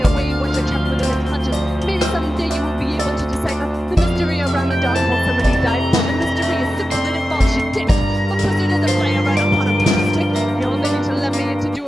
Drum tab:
HH |xxxxxxxx|xxxxxxxx|xxxxxxxx|
SD |----r---|----o---|----o---|
BD |o-------|o--o---o|o-------|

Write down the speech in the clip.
away once you're trapped within its clutches. Maybe someday you will be able to decipher the mystery around the dark hole so many died for. The mystery is simple, it involves your dick. But pussy doesn't fly around upon a broomstick. You only need to let me in to do